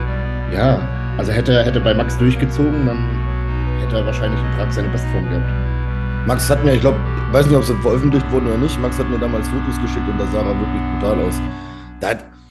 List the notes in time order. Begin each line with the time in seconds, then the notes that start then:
Already playing: B1 B2
0.06 G3 D5
0.23 B3
0.41 G3
0.59 E4
0.76 B1 B2 C#5
0.93 A#3
1.11 F#4
1.29 E4
1.65 A#3
1.82 F#4 B4
1.99 E4
2.18 F#3 A#4
2.35 A#3
2.53 F#4
2.71 E4
2.89 B1 B2 F#4
3.08 A3
3.27 F#3
3.46 D#4
3.65 B4
3.85 A3
4.04 F#3
4.23 D#4
4.42 F#3 D#5
4.62 A3
4.82 F#3
5.02 D#4
5.22 B1 B2 B4
5.43 G3
5.64 E4
5.86 G3
6.31 E3
6.55 E4 A4
6.79 G3
7.03 E3 G4
7.30 G3
7.58 E4
7.84 G3
8.10 B1 F#2 F#3 B3 D4